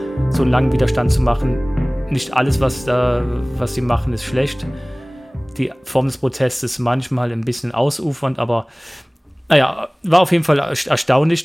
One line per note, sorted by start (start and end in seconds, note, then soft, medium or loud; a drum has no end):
0.00 2.15 E3 medium
0.00 1.41 G3 loud
0.00 0.17 D4 loud
0.00 1.41 D4 medium
0.00 0.17 E4 loud
0.00 1.38 E4 medium
0.00 0.17 G4 loud
0.00 8.16 G4 medium
0.00 0.17 A4 loud
0.00 2.15 A4 loud
0.00 0.36 C5 loud
0.00 2.09 D5 medium
0.00 2.09 A5 medium
0.00 2.09 E6 medium
0.17 0.60 C2 medium
0.17 closed hi-hat soft
0.34 1.77 A4 loud
0.34 snare loud
0.34 closed hi-hat medium
0.53 0.97 D4 medium
0.53 0.97 E4 medium
0.53 0.97 G4 medium
0.53 0.98 C5 loud
0.70 0.94 A1 loud
0.70 closed hi-hat medium
1.06 2.03 F1 medium
1.06 kick loud
1.06 closed hi-hat medium
1.41 2.11 G3 medium
1.41 2.11 D4 medium
1.41 1.69 D4 loud
1.41 2.11 E4 medium
1.41 1.69 E4 loud
1.41 1.69 G4 loud
1.41 1.69 A4 loud
1.41 2.11 C5 loud
1.41 closed hi-hat medium
1.77 snare loud
1.77 closed hi-hat medium
1.96 2.12 D4 medium
1.96 2.13 E4 medium
1.96 2.12 G4 medium
1.96 2.13 A4 loud
2.13 8.16 C4 medium
2.13 2.56 C4 medium
2.13 2.56 D4 medium
2.13 2.56 G4 medium
2.13 2.56 B4 loud
2.13 8.16 B5 medium
2.13 4.96 D6 medium
2.13 closed hi-hat medium
2.47 2.92 E1 loud
2.47 4.22 G3 medium
2.47 4.23 C4 medium
2.47 4.23 D4 medium
2.47 3.86 G4 loud
2.47 4.24 C5 medium
2.47 kick loud
2.47 closed hi-hat medium
2.67 3.03 C4 loud
2.67 3.03 D4 loud
2.67 3.03 G4 loud
2.67 3.03 A4 loud
2.84 closed hi-hat medium
3.03 3.46 B1 loud
3.03 closed hi-hat soft
3.20 snare loud
3.20 closed hi-hat medium
3.38 3.83 C4 medium
3.38 3.83 D4 medium
3.38 3.83 G4 medium
3.38 3.83 A4 loud
3.55 4.89 G1 loud
3.55 closed hi-hat medium
3.85 3.93 D5 medium
3.91 4.63 C5 loud
3.91 kick loud
3.91 closed hi-hat medium
4.26 5.30 G3 medium
4.26 4.54 C4 loud
4.26 5.30 C4 medium
4.26 4.54 D4 loud
4.26 5.31 D4 medium
4.26 4.54 G4 loud
4.26 4.54 B4 loud
4.26 5.31 C5 loud
4.26 closed hi-hat medium
4.63 5.01 D5 loud
4.63 snare loud
4.63 closed hi-hat medium
4.81 5.17 C4 medium
4.81 5.17 D4 medium
4.81 5.17 G4 medium
4.81 5.17 D5 loud
4.99 5.36 E5 loud
4.99 8.17 E6 medium
4.99 closed hi-hat medium
5.33 7.08 G3 medium
5.33 7.09 C4 medium
5.33 7.09 D4 medium
5.33 6.06 C5 loud
5.33 7.10 B5 medium
5.33 kick loud
5.33 closed hi-hat medium
5.52 5.89 C4 loud
5.52 5.89 D4 loud
5.52 5.89 G4 loud
5.52 5.89 C5 loud
5.70 closed hi-hat medium
5.89 6.32 B1 medium
5.89 closed hi-hat soft
6.06 6.74 A4 loud
6.06 snare loud
6.06 closed hi-hat medium
6.24 6.69 C4 medium
6.24 6.69 D4 medium
6.24 6.69 G4 medium
6.24 6.69 B4 loud
6.42 6.65 G1 loud
6.42 closed hi-hat medium
6.77 7.13 E1 medium
6.77 kick loud
6.77 closed hi-hat medium
7.12 8.11 E1 loud
7.12 8.15 G3 medium
7.12 8.16 C4 medium
7.12 7.40 C4 loud
7.12 7.40 D4 loud
7.12 8.16 D4 medium
7.12 7.40 G4 loud
7.12 7.41 B4 loud
7.12 kick medium
7.12 closed hi-hat medium
7.49 snare loud
7.49 closed hi-hat medium
7.67 8.03 C4 medium
7.67 8.03 D4 medium
7.67 8.03 G4 medium
7.67 8.03 D5 medium
7.85 closed hi-hat medium